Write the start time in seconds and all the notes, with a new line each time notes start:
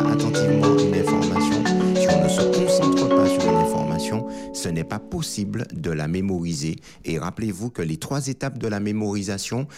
Already playing: D3
0.05 D3 D4
0.19 A4, maracas
0.34 D3 F#4 B4, maracas
0.48 D4
0.63 D4 G#4 B4, maracas
0.77 D3, maracas
0.92 A4
1.07 A3 D4, maracas
1.21 A3, maracas
1.36 A3 D4 A4
1.51 D4, maracas
1.65 F#3 F#4, maracas
1.80 F#3 F#4
1.95 C#5, maracas
2.09 F#3 A4 D5, maracas
2.24 F#4
2.38 F#4 B4 D5, maracas
2.53 F#3, maracas
2.67 C#5
2.81 C#4 F#4, maracas
2.96 C#4, maracas
3.11 C#4 F#4 C#5
3.25 F#4, maracas
3.40 A3, maracas
3.44 A4
3.48 A5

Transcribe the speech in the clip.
attentivement une information, si on ne se concentre pas sur une information, ce n'est pas possible de la mémoriser. Et rappelez-vous que les trois étapes de la mémorisation,